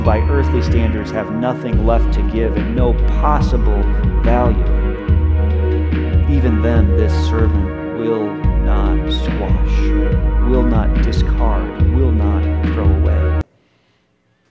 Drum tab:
CC |--------------------------------|x-------------------------------|--------------------------------|--------------------------------|
HH |x-------x-----------------------|x-------x---x---x---x---x-------|x-------x---x---x---x---x-------|x-------x---x---x---x---x-------|
SD |--------------------------------|----------------o---------------|----------------o---------------|----------------o---------------|
BD |o-----------o-------------------|o-------------------o-----------|o-----------o-------o-----------|o-------------------o-----------|

CC |--------------------------------|--------------------------------|--------------------------------|--------------------------------|
HH |x-------x---xxxx----------------|x-------x---x---x---x---x-------|x-------x---x---x---x---x-------|x-------x---x---x---x---x-------|
SD |------------r-------------------|----------------o---------------|----------------o---------------|----------------o---------------|
BD |o-----------o-------------------|o-------------------o-----------|o-----------o-------o-----------|o-------------------o-----------|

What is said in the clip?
by earthly standards have nothing left to give and no possible value, even them this servant will not squash, will not discard, will not throw away.